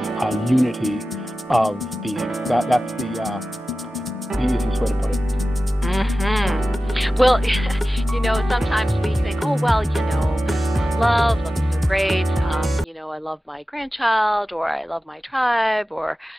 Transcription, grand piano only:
0.01 2.13 E3 medium
0.01 2.14 A3 medium
0.01 2.15 C#4 medium
0.07 2.16 D4 medium
0.07 2.17 F#4 medium
2.16 4.28 E3 medium
2.16 4.28 A3 medium
2.16 4.29 C#4 medium
2.21 4.30 D4 medium
2.21 2.28 D#4 medium
2.30 4.35 E4 medium
4.30 6.42 G3 medium
4.30 6.43 A3 medium
4.30 6.44 B3 medium
4.36 6.45 D4 medium
4.36 6.46 F#4 medium
6.44 8.56 G3 medium
6.44 8.57 A3 medium
6.44 8.58 B3 medium
6.50 8.59 D4 medium
6.50 6.57 E4 medium
6.58 7.84 F#4 medium
8.09 8.58 C#6 medium
8.24 8.35 F#4 medium
8.36 8.50 G4 medium
8.51 8.76 B4 medium
8.61 9.48 E3 medium
8.61 9.48 A3 medium
8.61 9.49 C#4 medium
8.61 9.49 D4 medium
8.61 9.50 F#4 loud
9.94 10.40 E3 medium
9.94 10.40 A3 medium
9.94 10.41 C#4 medium
9.94 10.41 D4 medium
9.94 10.41 A4 medium
10.48 10.71 E3 medium
10.48 10.71 A3 medium
10.48 10.72 C#4 medium
10.48 10.72 D4 medium
10.48 10.73 F#4 loud
10.75 11.62 E3 medium
10.75 11.62 A3 medium
10.75 11.63 C#4 medium
10.75 11.63 D4 medium
10.75 11.64 A4 loud
12.09 12.54 E3 medium
12.09 12.54 A3 medium
12.09 12.55 C#4 medium
12.09 12.55 D4 medium
12.09 12.56 F#4 medium
12.37 12.52 A4 medium
12.53 12.63 B4 medium
12.64 12.79 C#5 medium
12.80 12.84 A4 medium

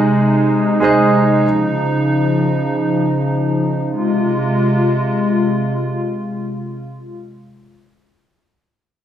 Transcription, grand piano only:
0.00 0.77 G#3 medium
0.00 0.78 G#4 medium
0.00 0.79 C5 medium
0.00 0.81 D#5 medium
0.80 1.43 G#3 medium
0.80 1.44 G#4 medium
0.80 1.44 C5 medium
0.80 1.45 D#5 medium

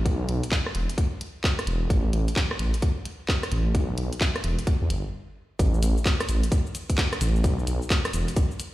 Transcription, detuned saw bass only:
0.05 0.26 B1 medium
0.29 0.41 B1 medium
0.75 0.87 E1 loud
1.67 1.87 E1 loud
1.90 2.10 A1 loud
2.13 2.25 A1 medium
2.59 2.72 A1 loud
3.52 3.72 A1 loud
3.75 3.95 B1 loud
3.98 4.10 B1 medium
4.44 4.56 E1 loud
4.82 4.89 E2 medium
4.90 5.02 G1 medium
5.59 5.80 A1 loud
5.82 5.95 A1 medium
6.29 6.41 A1 loud
7.21 7.41 A1 loud
7.44 7.64 B1 loud
7.67 7.79 B1 medium
8.13 8.26 E1 loud

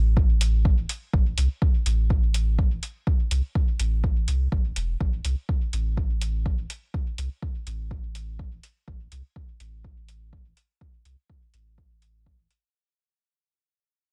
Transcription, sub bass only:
0.00 0.85 A1 loud
1.13 1.33 A1 loud
1.38 1.48 C2 medium
1.86 2.79 A1 loud
3.31 3.41 C2 medium
3.80 4.27 A1 loud
4.28 4.47 C2 medium
4.52 4.72 A1 medium
4.76 4.96 E1 medium
5.01 5.20 A1 loud
5.25 5.35 C2 medium
5.73 6.66 A1 loud
7.18 7.28 C2 medium
7.67 8.60 A1 medium
8.88 9.07 A1 loud
9.12 9.22 C2 medium
9.60 10.53 A1 medium
11.05 11.15 C2 medium
11.54 12.47 A1 medium

